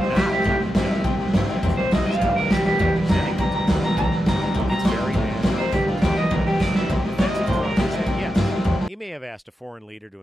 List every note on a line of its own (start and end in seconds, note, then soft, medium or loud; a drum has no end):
0.00 0.14 C3 medium
0.00 0.43 C3 medium
0.00 0.14 G3 medium
0.00 0.15 C5 medium
0.00 0.11 C5 medium
0.00 0.11 E5 medium
0.00 0.11 G5 medium
0.00 muted upright bass stroke medium
0.00 snare soft
0.10 snare soft
0.15 0.30 F2 medium
0.15 0.43 C3 medium
0.15 0.30 E3 medium
0.15 0.43 A3 medium
0.15 0.30 A#3 medium
0.15 0.30 C4 medium
0.15 0.28 E4 loud
0.15 0.31 G4 medium
0.15 0.25 C5 medium
0.15 0.25 E5 medium
0.15 0.25 G5 medium
0.15 kick medium
0.15 snare loud
0.15 hi-hat pedal medium
0.29 0.45 G2 loud
0.29 0.46 C4 medium
0.29 0.44 E4 medium
0.29 0.44 G4 loud
0.29 0.40 C5 medium
0.29 0.40 E5 medium
0.29 0.40 G5 medium
0.29 snare soft
0.44 1.01 G2 medium
0.44 0.59 A2 medium
0.44 0.72 C3 medium
0.44 0.72 A3 medium
0.44 0.60 G4 loud
0.44 0.55 C5 loud
0.44 0.55 E5 medium
0.44 0.55 G5 loud
0.44 kick loud
0.44 snare soft
0.60 0.69 C5 medium
0.60 0.69 E5 medium
0.60 0.69 G5 medium
0.60 muted upright bass stroke medium
0.60 snare soft
0.75 0.88 A#2 medium
0.75 1.01 C3 medium
0.75 1.03 E3 medium
0.75 1.02 G3 medium
0.75 1.03 A#3 medium
0.75 1.03 C4 medium
0.75 1.04 E4 medium
0.75 0.84 C5 medium
0.75 0.84 E5 medium
0.75 0.84 G5 medium
0.75 kick medium
0.75 snare loud
0.75 hi-hat pedal medium
0.90 0.99 C5 medium
0.90 0.99 E5 medium
0.90 0.99 G5 medium
0.90 snare soft
1.04 1.18 A2 loud
1.04 1.31 C3 medium
1.04 1.60 C3 medium
1.04 1.31 G3 loud
1.04 1.13 C5 loud
1.04 1.13 E5 loud
1.04 1.13 G5 loud
1.04 kick loud
1.04 snare soft
1.18 1.32 A#2 loud
1.18 1.28 C5 medium
1.18 1.28 E5 medium
1.18 1.28 G5 medium
1.18 snare soft
1.27 snare soft
1.33 1.47 G2 medium
1.33 1.60 C3 medium
1.33 1.48 E3 medium
1.33 1.60 A3 medium
1.33 1.48 A#3 medium
1.33 1.49 C4 medium
1.33 1.47 E4 medium
1.33 1.43 C5 medium
1.33 1.43 E5 medium
1.33 1.43 G5 loud
1.33 kick medium
1.33 snare loud
1.33 hi-hat pedal medium
1.48 1.64 C4 soft
1.48 1.62 E4 medium
1.48 1.57 C5 medium
1.48 1.57 E5 medium
1.48 1.58 G5 loud
1.48 muted upright bass stroke medium
1.48 snare soft
1.63 1.77 E2 medium
1.63 2.19 G2 medium
1.63 1.89 C3 medium
1.63 1.90 A3 medium
1.63 1.72 C5 loud
1.63 1.72 E5 loud
1.63 1.72 G5 loud
1.63 kick loud
1.63 snare soft
1.77 1.86 C5 medium
1.77 1.92 C5 loud
1.77 1.86 E5 medium
1.77 1.87 G5 medium
1.77 muted upright bass stroke medium
1.77 snare soft
1.91 2.06 C2 medium
1.91 2.19 C3 medium
1.91 2.06 E3 medium
1.91 2.19 G3 medium
1.91 2.07 A#3 medium
1.91 2.07 C4 medium
1.91 2.04 E4 medium
1.91 2.01 C5 medium
1.91 2.06 D#5 medium
1.91 2.01 E5 medium
1.91 2.02 A5 medium
1.91 kick medium
1.91 snare loud
1.91 hi-hat pedal medium
2.06 2.22 C4 soft
2.06 2.20 E4 medium
2.06 2.16 C5 medium
2.06 2.16 E5 medium
2.06 2.35 F5 medium
2.06 2.17 G5 medium
2.06 muted upright bass stroke medium
2.06 snare soft
2.21 2.35 G1 loud
2.21 2.48 G2 medium
2.21 2.49 D3 medium
2.21 2.49 G3 loud
2.21 2.31 B4 loud
2.21 2.31 D5 medium
2.21 2.31 G5 loud
2.21 kick medium
2.21 snare soft
2.36 2.50 A#4 medium
2.36 2.46 B4 medium
2.36 2.45 D5 medium
2.36 2.46 G5 medium
2.36 muted upright bass stroke medium
2.36 snare soft
2.44 snare soft
2.50 2.65 C2 medium
2.50 2.77 G2 medium
2.50 2.78 E3 medium
2.50 2.65 G3 medium
2.50 2.65 B3 loud
2.50 2.64 F4 medium
2.50 2.65 G4 medium
2.50 2.60 B4 medium
2.50 2.60 D5 medium
2.50 2.60 G5 medium
2.50 kick medium
2.50 snare loud
2.50 hi-hat pedal medium
2.65 2.80 D2 loud
2.65 2.80 B3 medium
2.65 2.80 F4 medium
2.65 2.79 G4 medium
2.65 2.75 B4 medium
2.65 2.75 D5 medium
2.65 2.75 G5 medium
2.65 snare soft
2.79 2.94 E2 medium
2.79 3.07 G2 medium
2.79 3.35 D3 medium
2.79 3.07 E3 loud
2.79 2.94 G4 medium
2.79 2.89 B4 medium
2.79 2.89 D5 medium
2.79 2.89 G5 loud
2.79 kick loud
2.79 snare soft
2.95 3.04 B4 medium
2.95 3.04 D5 medium
2.95 3.04 G5 medium
2.95 muted upright bass stroke medium
2.95 snare soft
3.02 snare soft
3.08 3.23 F2 medium
3.08 3.23 G3 medium
3.08 3.23 B3 medium
3.08 3.21 F4 loud
3.08 3.18 B4 medium
3.08 3.19 D5 medium
3.08 3.19 G5 medium
3.08 3.24 A#5 loud
3.08 kick medium
3.08 snare loud
3.08 hi-hat pedal loud
3.22 3.38 B3 soft
3.22 3.37 F4 medium
3.22 3.33 B4 medium
3.22 3.33 D5 medium
3.22 3.33 G5 medium
3.22 muted upright bass stroke medium
3.22 snare soft
3.38 3.52 E2 loud
3.38 3.66 G2 medium
3.38 3.66 D3 medium
3.38 3.66 G3 medium
3.38 3.48 B4 medium
3.38 3.48 D5 medium
3.38 3.48 G5 loud
3.38 3.54 A#5 medium
3.38 kick loud
3.38 snare soft
3.53 3.67 F2 medium
3.53 3.62 B4 medium
3.53 3.62 D5 medium
3.53 3.63 G5 medium
3.53 3.69 A#5 medium
3.53 snare soft
3.67 3.82 D2 medium
3.67 3.94 G2 medium
3.67 3.95 E3 medium
3.67 3.82 G3 medium
3.67 3.82 B3 medium
3.67 3.82 F4 medium
3.67 3.77 B4 medium
3.67 3.77 D5 medium
3.67 3.77 G5 medium
3.67 kick medium
3.67 snare loud
3.67 hi-hat pedal medium
3.82 3.98 B3 soft
3.82 3.97 F4 medium
3.82 3.91 B4 medium
3.82 3.91 D5 medium
3.82 3.92 G5 medium
3.82 3.97 A#5 loud
3.82 muted upright bass stroke medium
3.82 snare soft
3.97 4.11 B1 medium
3.97 4.24 G2 medium
3.97 4.53 D3 medium
3.97 4.24 E3 loud
3.97 4.06 B4 loud
3.97 4.06 D5 medium
3.97 4.06 G5 loud
3.97 4.12 A#5 loud
3.97 kick loud
3.97 snare soft
4.12 4.21 B4 medium
4.12 4.21 D5 medium
4.12 4.21 A5 medium
4.12 snare soft
4.26 4.40 G1 medium
4.26 4.53 G2 medium
4.26 4.53 D3 medium
4.26 4.40 G3 medium
4.26 4.41 B3 medium
4.26 4.40 F4 medium
4.26 4.35 B4 medium
4.26 4.35 D5 medium
4.26 4.35 A5 medium
4.26 4.40 A#5 medium
4.26 kick medium
4.26 snare loud
4.26 hi-hat pedal medium
4.41 4.56 B3 soft
4.41 4.55 F4 medium
4.41 4.50 B4 medium
4.41 4.50 D5 medium
4.41 4.50 G5 medium
4.41 4.56 A#5 medium
4.41 muted upright bass stroke medium
4.41 snare soft
4.54 4.70 C2 loud
4.54 5.11 C3 medium
4.54 4.82 C3 medium
4.54 4.83 G3 medium
4.54 4.65 C5 medium
4.54 4.65 E5 medium
4.54 4.65 G5 loud
4.54 kick loud
4.54 snare soft
4.70 4.79 C5 medium
4.70 4.79 E5 medium
4.70 4.79 G5 medium
4.70 4.86 A#5 medium
4.70 muted upright bass stroke medium
4.70 snare soft
4.78 snare soft
4.84 5.12 C3 medium
4.84 4.99 E3 medium
4.84 5.12 A3 medium
4.84 4.99 A#3 loud
4.84 4.99 C4 loud
4.84 4.98 E4 loud
4.84 4.94 C5 medium
4.84 4.94 E5 medium
4.84 4.94 G5 medium
4.84 5.42 C6 loud
4.84 kick medium
4.84 snare loud
4.84 hi-hat pedal medium
5.00 5.14 G2 loud
5.00 5.15 C4 medium
5.00 5.14 E4 medium
5.00 5.09 C5 medium
5.00 5.09 E5 medium
5.00 5.09 G5 medium
5.00 snare soft
5.13 5.69 G2 medium
5.13 5.28 A2 loud
5.13 5.40 C3 medium
5.13 5.41 A3 medium
5.13 5.23 C5 loud
5.13 5.23 E5 loud
5.13 5.23 G5 loud
5.13 kick loud
5.13 snare soft
5.28 5.37 C5 medium
5.28 5.38 E5 medium
5.28 5.38 G5 loud
5.28 muted upright bass stroke medium
5.28 snare soft
5.36 snare soft
5.43 5.57 A#2 medium
5.43 5.70 C3 medium
5.43 5.57 E3 medium
5.43 5.70 G3 medium
5.43 5.58 A#3 medium
5.43 5.58 C4 medium
5.43 5.56 E4 medium
5.43 5.52 C5 medium
5.43 5.53 E5 medium
5.43 5.53 G5 loud
5.43 kick medium
5.43 snare loud
5.43 hi-hat pedal medium
5.57 5.73 C4 soft
5.57 5.72 E4 medium
5.57 5.67 C5 medium
5.57 5.72 C5 medium
5.57 5.67 E5 medium
5.57 5.67 A#5 medium
5.57 muted upright bass stroke medium
5.57 snare soft
5.72 5.86 G1 loud
5.72 5.99 G2 medium
5.72 6.00 D3 medium
5.72 6.01 G3 loud
5.72 5.88 G4 medium
5.72 5.81 B4 loud
5.72 5.82 D5 medium
5.72 5.82 G5 medium
5.72 kick loud
5.72 snare soft
5.87 6.01 F2 loud
5.87 6.02 F4 medium
5.87 5.96 B4 medium
5.87 5.96 D5 medium
5.87 5.96 G5 medium
5.87 snare soft
6.02 6.16 D2 medium
6.02 6.28 G2 medium
6.02 6.28 E3 medium
6.02 6.16 G3 medium
6.02 6.17 B3 medium
6.02 6.15 F4 loud
6.02 6.16 G4 medium
6.02 6.11 B4 medium
6.02 6.11 D5 medium
6.02 6.11 G5 medium
6.02 kick loud
6.02 snare loud
6.02 hi-hat pedal medium
6.16 6.32 B3 medium
6.16 6.31 F4 medium
6.16 6.25 B4 medium
6.16 6.25 D5 medium
6.16 6.31 D#5 loud
6.16 6.25 G5 medium
6.16 muted upright bass stroke medium
6.16 snare soft
6.31 6.45 B1 medium
6.31 6.57 G2 medium
6.31 6.59 E3 medium
6.31 6.58 E3 medium
6.31 6.46 A#4 medium
6.31 6.40 B4 loud
6.31 6.40 D5 medium
6.31 6.40 G5 loud
6.31 kick loud
6.31 snare soft
6.46 6.60 G4 medium
6.46 6.55 B4 medium
6.46 6.55 D5 medium
6.46 6.55 G5 medium
6.46 muted upright bass stroke medium
6.46 snare soft
6.53 snare soft
6.60 6.74 G1 medium
6.60 6.88 B2 medium
6.60 6.87 D3 medium
6.60 6.75 A#4 medium
6.60 6.69 B4 medium
6.60 6.70 D5 medium
6.60 6.70 G5 medium
6.60 kick medium
6.60 snare medium
6.60 hi-hat pedal medium
6.75 6.89 E4 medium
6.75 6.84 B4 medium
6.75 6.84 D5 medium
6.75 6.84 G5 medium
6.75 muted upright bass stroke medium
6.75 snare medium
6.89 7.03 C2 medium
6.89 7.45 C3 medium
6.89 6.99 C5 loud
6.89 6.99 E5 medium
6.89 6.99 G5 loud
6.89 kick loud
6.89 snare soft
7.04 7.14 C5 medium
7.04 7.13 E5 medium
7.04 7.14 G5 medium
7.04 muted upright bass stroke medium
7.04 snare soft
7.18 7.33 F2 medium
7.18 7.33 E3 medium
7.18 7.33 A#3 medium
7.18 7.33 C4 medium
7.18 7.32 E4 medium
7.18 7.28 C5 medium
7.18 7.47 D#5 loud
7.18 7.28 E5 medium
7.18 7.28 G5 medium
7.18 kick medium
7.18 snare loud
7.18 hi-hat pedal medium
7.33 7.47 G2 medium
7.33 7.49 C4 soft
7.33 7.47 E4 medium
7.33 7.43 C5 medium
7.33 7.43 E5 medium
7.33 7.43 G5 medium
7.33 snare soft
7.41 snare soft
7.47 8.03 G2 medium
7.47 7.62 A2 medium
7.47 7.62 C5 medium
7.47 7.57 C5 medium
7.47 7.57 E5 medium
7.47 7.58 G5 loud
7.47 kick loud
7.47 snare soft
7.63 7.79 A#4 medium
7.63 7.72 C5 medium
7.63 7.72 E5 medium
7.63 7.72 G5 medium
7.63 muted upright bass stroke medium
7.63 snare soft
7.70 snare soft
7.76 7.91 A#2 medium
7.76 7.91 E3 medium
7.76 7.91 A#3 medium
7.76 7.92 C4 medium
7.76 7.90 E4 medium
7.76 7.93 G4 medium
7.76 7.87 C5 medium
7.76 7.87 E5 medium
7.76 7.87 G5 medium
7.76 kick loud
7.76 snare loud
7.76 hi-hat pedal medium
7.91 8.07 C4 soft
7.91 8.06 E4 medium
7.91 8.78 A#4 medium
7.91 8.01 C5 medium
7.91 8.02 E5 medium
7.91 8.02 A5 medium
7.91 muted upright bass stroke medium
7.91 snare soft
7.99 snare soft
8.06 8.20 A2 loud
8.06 8.62 C3 medium
8.06 8.16 C5 loud
8.06 8.16 E5 medium
8.06 8.16 G5 loud
8.06 kick loud
8.06 snare soft
8.21 8.35 A#2 loud
8.21 8.30 C5 medium
8.21 8.30 E5 medium
8.21 8.30 G5 medium
8.21 snare soft
8.35 8.50 G2 medium
8.35 8.49 E3 medium
8.35 8.50 A#3 medium
8.35 8.50 C4 medium
8.35 8.49 E4 loud
8.35 8.45 C5 medium
8.35 8.45 E5 medium
8.35 8.45 G5 medium
8.35 kick medium
8.35 snare loud
8.35 hi-hat pedal medium
8.50 8.65 C4 medium
8.50 8.64 E4 medium
8.50 8.60 C5 medium
8.50 8.60 E5 medium
8.50 8.60 G5 loud
8.50 muted upright bass stroke medium
8.50 snare soft
8.58 snare soft
8.64 8.79 E2 medium
8.64 8.88 G2 medium
8.64 8.74 C5 loud
8.64 8.74 E5 loud
8.64 8.74 G5 loud
8.64 kick loud
8.64 snare soft
8.80 8.88 C5 medium
8.80 8.88 E5 medium
8.80 8.88 A5 loud
8.80 muted upright bass stroke medium
8.80 snare soft